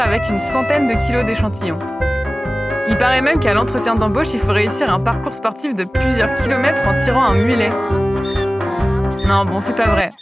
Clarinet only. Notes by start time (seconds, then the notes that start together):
0.04 E5
0.11 F5
0.17 E5
0.30 F5
0.50 E5
0.75 F5
1.21 E5
2.01 C5
2.25 C#5
2.44 C5
2.70 C#5
3.14 C5
3.26 A#4
3.36 G#4
3.59 G4
3.77 F4
3.97 G4
5.95 C5
6.19 C#5
6.40 C5
6.46 A#4
6.51 C5
6.64 C#5
7.08 C5
7.28 A#4
7.70 G#4
7.90 G4
8.36 G4
8.60 F4
8.81 G4
9.84 E5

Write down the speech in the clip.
avec une centaine de kilos d'échantillons. Il paraît même qu'à l'entretien d'embauche, il faut réussir un parcours sportif de plusieurs kilomètres en tirant un mulet. Non, bon, c'est pas vrai,